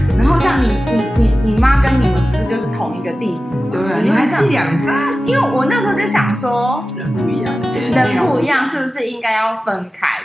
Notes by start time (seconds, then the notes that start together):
Already playing: B2 F#3 B3 D#4 F#4 B4
0.08 B1 C#4 D#4 A#4, kick, shaker
0.13 F#4
0.28 mid tom, shaker
0.40 C#4, shaker
0.57 F#4, kick, shaker
0.69 C#4, shaker
0.87 D#4, shaker
0.99 G#4, shaker
1.15 A#3 C#4 D#4 A#4, kick, mid tom, shaker
1.28 shaker
1.46 shaker
1.58 kick, shaker
1.75 B1, shaker
1.87 C#4, cross-stick, shaker
2.04 F#4, mid tom, shaker
2.16 C#4, shaker
2.34 D#4, shaker
2.44 C#3 G#3 A#3 C#4 D#4 B5, shaker
2.48 G#4
2.63 mid tom, shaker
2.76 shaker
2.94 shaker
3.02 G#3 B3
3.06 shaker
3.24 shaker
3.35 shaker
3.51 G#3 C#4 D#4 B4, mid tom, shaker
3.64 C#4, shaker
3.75 C#5
3.82 shaker
3.93 D#4, shaker
4.11 shaker
4.22 D#4, shaker
4.40 mid tom, shaker
4.51 C#4, shaker
4.70 shaker
4.79 G#3 C#4 D#4, shaker
4.83 G#4
4.99 shaker
5.11 shaker
5.28 mid tom, shaker
5.41 shaker
5.58 shaker
5.70 shaker
5.86 G#3 C#4 D#4 B4, shaker
6.00 shaker
6.17 mid tom, shaker
6.29 shaker
6.47 shaker
6.59 shaker
6.76 shaker
6.88 shaker
7.05 mid tom, shaker
7.14 B2 F#3 A#3 C#4 D#4, shaker
7.19 F#4
7.35 shaker
7.40 F#3
7.46 C#4, shaker
7.63 F#4, shaker
7.75 B3 C#4, shaker
7.92 D#4, mid tom, shaker
8.04 G#4, shaker
8.22 B2 A#3 C#4 D#4 A#4, shaker
8.32 A#3 D#4, shaker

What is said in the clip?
然后像你你你你妈跟你们不是就是同一个地址吗？对，你还寄两张？因为我那时候就想说，人不一样，人不一样，是不是应该要分开？